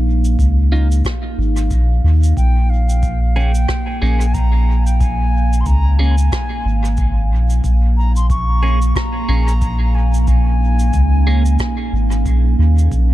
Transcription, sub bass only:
0.00 0.36 A#1 loud
0.39 1.02 C#2 medium
1.38 1.72 G#1 medium
1.71 2.00 A#1 medium
2.04 2.33 D#2 medium
2.37 3.66 A#1 medium
4.02 5.64 A#1 medium
5.66 6.30 C#2 medium
6.65 7.32 G#1 medium
7.31 7.61 A#1 medium
7.64 8.93 A#1 medium
9.29 10.91 A#1 loud
10.94 11.57 C#2 medium
11.93 12.27 G#1 medium
12.26 12.55 A#1 medium
12.59 12.88 D#2 medium
12.92 13.14 A#1 medium

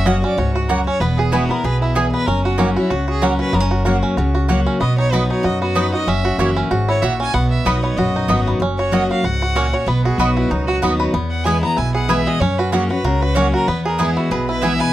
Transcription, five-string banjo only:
0.00 0.20 C#4 medium
0.06 0.37 F#4 medium
0.24 0.67 C#4 medium
0.38 0.54 F#4 medium
0.55 0.68 F#4 medium
0.70 1.01 F#4 medium
0.87 1.01 C#4 medium
1.01 1.47 B3 medium
1.19 1.62 G#4 medium
1.33 1.78 B4 medium
1.51 1.93 B3 medium
1.65 1.95 G#4 medium
1.82 2.25 E4 medium
1.96 2.27 G#4 medium
2.14 2.27 B3 medium
2.28 2.58 C#4 medium
2.45 2.76 F#4 medium
2.59 3.04 C#4 medium
2.77 2.90 F#4 medium
2.90 3.08 F#4 medium
3.08 3.39 F#4 medium
3.22 3.53 C#4 medium
3.39 3.71 F#4 medium
3.53 3.60 B3 medium
3.60 3.85 C#4 medium
3.71 3.85 F#4 medium
3.85 4.17 F#4 medium
4.03 4.46 C#4 medium
4.17 4.35 F#4 medium
4.35 4.49 F#4 medium
4.49 5.44 F#4 medium
4.66 4.80 C#4 medium
4.81 5.12 B3 medium
4.98 5.29 D#4 medium
5.13 5.58 B3 medium
5.30 5.73 D#4 medium
5.44 5.93 F#4 medium
5.62 6.05 B3 medium
5.76 6.07 D#4 medium
5.94 6.24 F#4 medium
6.08 6.53 C#4 medium
6.25 6.39 F#4 medium
6.39 6.70 F#4 medium
6.57 6.99 C#4 medium
6.71 7.02 F#4 medium
6.88 7.31 E4 medium
7.03 7.98 F#4 medium
7.20 7.34 C#4 medium
7.34 7.80 B3 medium
7.66 8.11 B4 medium
7.84 8.26 B3 medium
7.98 8.29 F#4 medium
8.16 8.58 D#4 medium
8.30 8.61 F#4 medium
8.47 8.61 B3 medium
8.62 9.07 C#4 medium
8.79 8.92 F#4 medium
8.93 9.10 F#4 medium
9.11 9.23 F#4 medium
9.24 9.41 F#4 medium
9.42 9.72 F#4 medium
9.56 9.87 C#4 medium
9.73 9.88 F#4 medium
9.88 10.82 B3 medium
10.05 10.36 F#4 medium
10.20 10.65 B4 medium
10.37 10.67 F#4 medium
10.51 10.97 D#4 medium
10.68 11.11 F#4 medium
10.82 11.13 B3 medium
11.00 11.14 B4 medium
11.14 11.60 B3 medium
11.45 11.91 G#4 medium
11.63 12.06 B3 medium
11.77 12.23 E4 medium
11.95 12.26 G#4 medium
12.09 12.41 B4 medium
12.27 12.41 G#4 medium
12.41 12.87 C#4 medium
12.59 12.72 F#4 medium
12.73 12.89 F#4 medium
12.90 13.04 F#4 soft
13.05 13.21 F#4 medium
13.22 13.52 F#4 medium
13.36 13.68 C#4 medium
13.54 13.68 F#4 medium
13.68 13.99 B3 medium
13.85 14.28 G#4 medium
14.00 14.45 B3 medium
14.17 14.48 E4 medium
14.32 14.77 B4 medium
14.49 14.92 E4 medium
14.63 14.92 G#4 medium
14.80 14.92 B4 medium

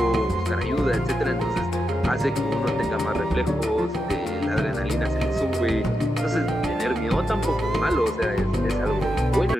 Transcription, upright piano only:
0.00 0.25 F#3 medium
0.00 0.25 F#4 medium
0.00 0.25 F#5 medium
0.31 0.43 A3 medium
0.31 0.44 A4 medium
0.31 0.44 C5 medium
0.46 0.59 F3 medium
0.46 0.59 F4 medium
0.46 0.59 F5 medium
0.62 0.88 A3 medium
0.62 0.88 A4 medium
0.62 0.88 C5 medium
0.94 1.20 F3 medium
0.94 1.20 F4 medium
0.94 1.20 F5 medium
1.25 1.38 F3 medium
1.25 1.38 F4 medium
1.25 1.38 F5 medium
1.41 1.54 G#3 medium
1.41 1.54 G#4 medium
1.41 1.54 A#4 medium
1.56 1.82 F3 medium
1.56 1.83 F4 medium
1.56 1.83 F5 medium
1.89 2.02 G#3 medium
1.89 2.02 G#4 medium
1.89 2.02 A#4 medium
2.04 2.30 G#3 medium
2.04 2.30 G#4 medium
2.04 2.30 A#4 medium
2.35 2.49 C#3 medium
2.35 2.49 C#4 medium
2.35 2.49 C#5 medium
2.51 2.77 C#3 medium
2.51 2.78 C#4 medium
2.51 2.78 C#5 medium
2.83 2.96 E3 medium
2.83 2.96 E4 medium
2.83 2.97 G4 medium
2.98 3.12 C#3 medium
2.98 3.12 C#4 medium
2.98 3.12 C#5 medium
3.15 3.41 E3 medium
3.15 3.41 E4 medium
3.15 3.42 G4 medium
3.46 3.60 D3 medium
3.46 3.59 D4 medium
3.46 3.60 D5 medium
3.78 4.04 F3 medium
3.78 4.04 F4 medium
4.09 4.23 D4 medium
4.09 4.23 D5 medium
4.25 4.38 A3 medium
4.25 4.39 A4 medium
4.41 4.67 D3 medium
4.41 4.67 D4 medium
4.72 4.86 A#3 medium
4.72 4.86 A#4 medium
4.89 5.15 D#3 medium
4.89 5.15 D#4 medium
5.20 5.47 G3 medium
5.20 5.47 G4 medium
5.52 5.66 C4 medium
5.52 5.65 C5 medium
5.68 5.94 A3 medium
5.68 5.94 A4 medium
5.99 6.26 D3 medium
5.99 6.26 D4 medium
6.31 6.58 F3 medium
6.31 6.58 F4 medium
6.64 6.77 D4 medium
6.64 6.77 D5 medium
6.79 6.92 A3 medium
6.79 6.92 A4 medium
6.95 7.21 D3 medium
6.95 7.21 D4 medium
7.27 7.40 G3 medium
7.27 7.40 G4 medium
7.43 7.69 C3 medium
7.43 7.69 C4 medium
7.74 8.00 E3 medium
7.74 8.01 E4 medium
8.06 8.19 A3 medium
8.06 8.19 A4 medium
8.21 8.48 F#3 medium
8.21 8.48 F#4 medium
8.53 8.80 B2 medium
8.53 8.80 B3 medium
8.85 9.11 D3 medium
8.85 9.12 D4 medium
9.16 9.30 B3 medium
9.16 9.30 B4 medium
9.33 9.46 F#3 medium
9.33 9.46 F#4 medium
9.48 9.54 B2 medium
9.48 9.54 B3 medium

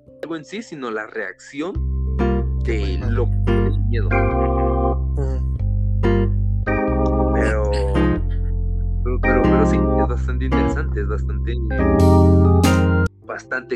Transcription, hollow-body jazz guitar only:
2.19 2.38 G3 soft
2.19 2.39 A#3 soft
2.19 2.39 F4 soft
3.47 3.66 G3 soft
3.47 3.67 A#3 soft
3.47 3.67 F4 medium
6.03 6.22 G3 soft
6.03 6.23 A#3 medium
6.03 6.23 F4 soft
7.95 8.14 F3 soft
7.95 8.14 G#3 medium
7.95 8.15 D#4 medium
9.44 9.83 F3 medium
9.44 9.83 G#3 medium
9.44 9.83 D#4 medium
10.52 10.70 E3 soft
10.52 10.71 A#3 medium
10.52 10.71 C#4 medium
12.64 13.02 D#3 soft
12.64 13.03 G#3 soft
12.64 13.03 C4 medium

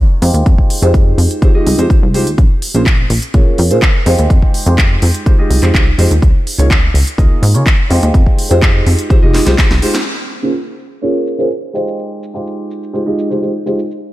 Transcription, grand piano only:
0.21 0.79 G#3 medium
0.21 0.80 D#4 medium
0.21 0.80 F4 medium
0.21 0.80 G4 medium
0.21 0.80 C5 medium
0.82 1.39 G#3 medium
0.82 1.39 D#4 medium
0.82 1.39 F4 medium
0.82 1.40 G4 medium
0.82 1.40 C5 medium
1.42 1.49 G#3 medium
1.42 1.49 D#4 medium
1.42 1.49 F4 medium
1.42 1.49 G4 medium
1.42 1.49 C5 loud
1.54 1.75 G#3 medium
1.54 1.76 D#4 medium
1.54 1.76 F4 medium
1.54 1.76 G4 medium
1.54 1.76 D#5 loud
1.78 1.85 G#3 medium
1.78 1.85 D#4 medium
1.78 1.85 F4 medium
1.78 1.85 G4 medium
1.78 1.85 C5 loud
1.90 1.97 D#4 medium
2.14 2.25 G#3 medium
2.14 2.25 D#4 medium
2.14 2.25 F4 medium
2.14 2.25 G4 medium
2.14 2.25 C5 loud
2.74 2.81 A#3 medium
2.74 2.81 C#4 medium
2.74 2.81 F4 medium
2.74 2.81 G#4 medium
2.74 2.81 C5 medium
3.34 3.68 A#3 medium
3.34 3.68 C#4 medium
3.34 3.68 F4 medium
3.34 3.68 G#4 medium
3.34 3.68 C#5 medium
3.70 3.77 A#3 medium
3.70 3.77 C#4 medium
3.70 3.77 F4 medium
3.70 3.77 G#4 medium
3.70 3.77 C5 medium
4.06 4.63 G#3 medium
4.06 4.64 D#4 medium
4.06 4.64 F4 medium
4.06 4.64 G4 medium
4.06 4.64 C5 medium
4.66 5.23 G#3 medium
4.66 5.23 D#4 medium
4.66 5.24 F4 medium
4.66 5.24 G4 medium
4.66 5.24 C5 medium
5.26 5.33 G#3 medium
5.26 5.33 D#4 medium
5.26 5.33 F4 medium
5.26 5.33 G4 medium
5.26 5.33 C5 loud
5.38 5.59 G#3 medium
5.38 5.60 D#4 medium
5.38 5.60 F4 medium
5.38 5.60 G4 medium
5.38 5.60 D#5 loud
5.62 5.69 G#3 medium
5.62 5.69 D#4 medium
5.62 5.69 F4 medium
5.62 5.69 G4 medium
5.62 5.69 C5 loud
5.74 5.81 G#3 medium
5.98 6.09 G#3 medium
5.98 6.09 D#4 medium
5.98 6.09 F4 medium
5.98 6.09 G4 medium
5.98 6.09 C5 loud
6.58 6.65 A#3 medium
6.58 6.65 D#4 medium
6.58 6.65 F4 medium
6.58 6.65 G#4 medium
6.58 6.65 C#5 medium
7.18 7.52 A#3 medium
7.18 7.52 D#4 medium
7.18 7.52 F4 medium
7.18 7.52 G#4 medium
7.18 7.52 D#5 medium
7.54 7.61 A#3 medium
7.54 7.61 D#4 medium
7.54 7.61 F4 medium
7.54 7.61 G#4 medium
7.54 7.61 C#5 medium
7.89 8.47 G#3 medium
7.89 8.47 D#4 medium
7.89 8.48 F4 medium
7.89 8.48 G4 medium
7.89 8.48 C5 medium
8.49 9.07 G#3 medium
8.49 9.07 D#4 medium
8.49 9.07 F4 medium
8.49 9.08 G4 medium
8.49 9.08 C5 medium
9.10 9.17 G#3 loud
9.10 9.17 D#4 medium
9.10 9.17 F4 medium
9.10 9.17 G4 medium
9.10 9.17 C5 loud
9.22 9.43 G#3 loud
9.22 9.43 D#4 medium
9.22 9.44 F4 medium
9.22 9.44 G4 medium
9.22 9.44 D#5 loud
9.46 9.53 G#3 medium
9.46 9.53 D#4 medium
9.46 9.53 F4 medium
9.46 9.53 G4 medium
9.46 9.53 C5 loud
9.58 9.65 D#4 medium
9.82 9.93 G#3 medium
9.82 9.93 D#4 medium
9.82 9.93 F4 medium
9.82 9.93 G4 medium
9.82 9.93 C5 loud
10.42 10.49 A#3 medium
10.42 10.49 C#4 medium
10.42 10.49 F4 medium
10.42 10.49 G#4 medium
10.42 10.49 C5 medium
11.02 11.35 A#3 medium
11.02 11.36 C#4 medium
11.02 11.36 F4 medium
11.02 11.36 G#4 medium
11.02 11.36 C#5 medium
11.38 11.45 A#3 medium
11.38 11.45 C#4 medium
11.38 11.45 F4 medium
11.38 11.45 G#4 medium
11.38 11.45 C5 medium
11.73 12.31 G#3 medium
11.73 12.31 D#4 medium
11.73 12.32 F4 medium
11.73 12.32 G4 medium
11.73 12.32 C5 medium
12.34 12.91 G#3 medium
12.34 12.91 D#4 medium
12.34 12.91 F4 medium
12.34 12.92 G4 medium
12.34 12.92 C5 medium
12.93 13.01 G#3 medium
12.93 13.01 D#4 medium
12.93 13.01 F4 medium
12.93 13.01 G4 medium
12.93 13.01 C5 loud
13.06 13.27 G#3 medium
13.06 13.27 D#4 medium
13.06 13.27 F4 medium
13.06 13.28 G4 medium
13.06 13.28 D#5 loud
13.30 13.37 G#3 medium
13.30 13.37 D#4 medium
13.30 13.37 F4 medium
13.30 13.37 G4 medium
13.30 13.37 C5 loud
13.42 13.49 G#3 medium
13.42 13.49 D#4 medium
13.42 13.49 F4 medium
13.42 13.49 G4 medium
13.42 13.49 C5 medium
13.66 13.77 G#3 medium
13.66 13.77 D#4 medium
13.66 13.77 F4 medium
13.66 13.77 G4 medium
13.66 13.77 C5 medium

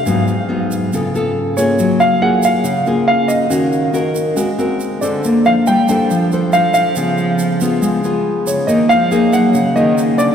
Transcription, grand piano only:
0.00 1.09 F5 medium
1.57 2.01 C#5 medium
2.00 2.20 F5 medium
2.22 2.42 F#5 medium
2.45 2.84 F5 medium
3.08 3.30 F5 medium
3.28 4.54 D#5 medium
5.01 5.46 D5 medium
5.46 5.51 F5 medium
5.67 5.88 G5 medium
5.89 6.28 G5 medium
6.53 6.72 F5 medium
6.74 7.99 F5 medium
8.47 8.69 C#5 medium
8.67 8.90 D#5 medium
8.89 9.34 F5 loud
9.33 9.77 F#5 medium
9.76 10.20 D#5 medium
10.18 10.34 D5 medium

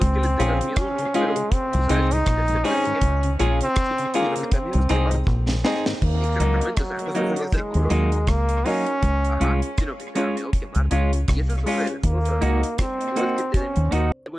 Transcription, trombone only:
0.00 0.79 C4 loud
0.78 1.17 C#4 loud
1.16 1.55 G#3 medium
1.53 2.14 C4 loud
2.13 2.68 D#4 loud
2.66 3.33 C#4 loud
3.63 4.18 C4 loud
4.17 4.56 A#3 medium
4.54 5.28 C4 medium
6.04 6.81 A#3 medium
6.80 7.56 F#3 medium
7.54 8.30 G#3 medium
8.29 8.68 A#3 loud
8.67 9.79 C#4 loud
12.05 12.81 A#3 medium
12.80 13.55 C4 loud
13.55 13.95 C#4 medium
13.93 14.12 D#4 loud

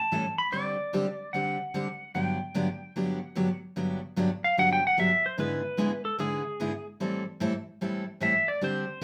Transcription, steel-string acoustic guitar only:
0.12 0.24 A2 medium
0.12 0.24 E3 medium
0.12 0.24 G3 medium
0.12 0.24 C#4 medium
0.12 0.24 E4 medium
0.12 0.24 A4 medium
0.52 0.75 D3 medium
0.52 0.75 G3 medium
0.52 0.75 C4 soft
0.52 0.76 D4 medium
0.52 0.75 G4 medium
0.93 1.05 D3 medium
0.93 1.05 G3 medium
0.93 1.05 C4 medium
0.93 1.06 D4 medium
0.93 1.06 G4 medium
1.34 1.56 D3 medium
1.34 1.57 G3 medium
1.34 1.57 C4 medium
1.34 1.57 D4 medium
1.34 1.57 G4 medium
1.74 1.86 D3 medium
1.74 1.86 G3 medium
1.74 1.86 C4 medium
1.74 1.87 D4 medium
1.74 1.87 G4 medium
2.15 2.37 G2 medium
2.15 2.37 D3 medium
2.15 2.37 F#3 medium
2.15 2.38 B3 medium
2.15 2.38 D4 medium
2.15 2.38 G4 medium
2.54 2.67 G2 medium
2.54 2.67 D3 medium
2.54 2.67 F#3 medium
2.54 2.67 B3 medium
2.54 2.67 D4 medium
2.54 2.67 G4 medium
2.96 3.18 G2 medium
2.96 3.18 D3 medium
2.96 3.18 F#3 medium
2.96 3.19 B3 medium
2.96 3.19 D4 medium
2.96 3.19 G4 medium
3.35 3.48 G2 medium
3.35 3.48 D3 medium
3.35 3.48 F#3 medium
3.35 3.48 B3 medium
3.35 3.48 D4 medium
3.35 3.48 G4 medium
3.76 3.99 G2 medium
3.76 3.99 D3 medium
3.76 3.99 F#3 medium
3.76 3.99 B3 medium
3.76 3.99 D4 medium
3.76 3.99 G4 medium
4.16 4.28 G2 medium
4.16 4.29 D3 medium
4.16 4.29 F#3 medium
4.16 4.29 B3 medium
4.16 4.29 D4 medium
4.16 4.29 G4 medium
4.57 4.80 G2 medium
4.57 4.80 D3 medium
4.57 4.80 F#3 medium
4.57 4.80 B3 medium
4.57 4.80 D4 medium
4.57 4.80 G4 medium
4.97 5.09 G2 medium
4.97 5.09 D3 medium
4.97 5.09 F#3 medium
4.97 5.10 B3 medium
4.97 5.10 D4 medium
4.97 5.10 G4 medium
5.38 5.60 G#2 medium
5.38 5.60 D3 medium
5.38 5.61 G#3 medium
5.38 5.61 B3 medium
5.38 5.61 E4 medium
5.38 5.61 G#4 medium
5.77 5.90 G#2 medium
5.77 5.90 D3 medium
5.77 5.90 G#3 medium
5.77 5.90 B3 medium
5.77 5.90 E4 medium
5.77 5.90 G#4 medium
6.18 6.41 G#2 medium
6.18 6.41 D3 medium
6.18 6.41 G#3 medium
6.18 6.41 B3 medium
6.18 6.42 E4 medium
6.18 6.42 G#4 medium
6.60 6.71 G#2 medium
6.60 6.71 D3 medium
6.60 6.72 G#3 medium
6.60 6.72 B3 medium
6.60 6.72 E4 medium
6.60 6.72 G#4 medium
7.00 7.22 A2 medium
7.00 7.23 E3 medium
7.00 7.23 G3 medium
7.00 7.23 C4 medium
7.00 7.23 E4 medium
7.00 7.23 A4 medium
7.40 7.52 A2 medium
7.40 7.52 E3 medium
7.40 7.52 G3 medium
7.40 7.52 C4 medium
7.40 7.53 E4 medium
7.40 7.53 A4 medium
7.81 8.03 A2 medium
7.81 8.03 E3 medium
7.81 8.03 G3 medium
7.81 8.04 C4 medium
7.81 8.04 E4 medium
7.81 8.04 A4 medium
8.20 8.32 A2 medium
8.20 8.33 E3 medium
8.20 8.33 G3 medium
8.20 8.33 C4 medium
8.20 8.33 E4 medium
8.20 8.33 A4 medium
8.61 8.84 D3 medium
8.61 8.84 G3 medium
8.61 8.84 C4 medium
8.61 8.84 D4 medium
8.61 8.84 G4 medium

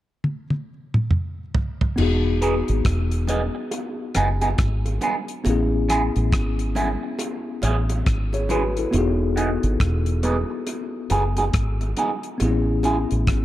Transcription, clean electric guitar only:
2.41 2.53 B3 medium
2.41 2.54 D#4 medium
2.41 2.54 G#4 medium
3.29 3.40 B3 medium
3.29 3.41 D#4 medium
3.29 3.41 G#4 medium
3.55 muted clean electric guitar stroke soft
4.15 4.27 B3 medium
4.15 4.27 D#4 medium
4.15 4.28 G#4 medium
4.42 4.49 B3 medium
4.42 4.48 D#4 medium
4.42 4.48 G#4 medium
5.02 5.14 B3 medium
5.02 5.14 D#4 medium
5.02 5.15 G#4 medium
5.89 6.01 C#4 medium
5.89 6.01 E4 medium
5.89 6.01 G#4 medium
6.76 6.88 C#4 medium
6.76 6.88 E4 medium
6.76 6.88 G#4 medium
7.03 muted clean electric guitar stroke soft
7.63 7.75 C#4 medium
7.63 7.75 E4 medium
7.63 7.76 G#4 medium
8.50 8.62 C#4 medium
8.50 8.62 E4 medium
8.50 8.62 G#4 medium
9.36 9.48 B3 medium
9.36 9.49 D#4 medium
9.36 9.49 G#4 medium
10.23 10.35 B3 medium
10.23 10.35 D#4 loud
10.23 10.36 G#4 medium
10.50 muted clean electric guitar stroke soft
11.11 11.22 B3 medium
11.11 11.23 D#4 medium
11.11 11.23 G#4 medium
11.38 11.44 B3 medium
11.38 11.44 D#4 medium
11.38 11.43 G#4 medium
11.97 12.09 B3 medium
11.97 12.10 D#4 medium
11.97 12.10 G#4 medium
12.84 12.96 C#4 medium
12.84 12.96 E4 medium
12.84 12.96 G#4 medium

